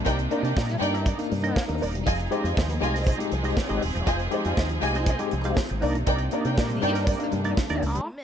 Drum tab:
HH |xxxx-xxxxxxx-xox|xxxx-xxxxxxx-xox|xxxx-xxxxxxx-xox|xxxx-xxxxxxx-xox|
SD |----o-------o---|----o--o----o---|----o-------o---|----o--o----o---|
BD |o---o---o---o---|o---o---o---o---|o---o---o---o---|o---o---o---o---|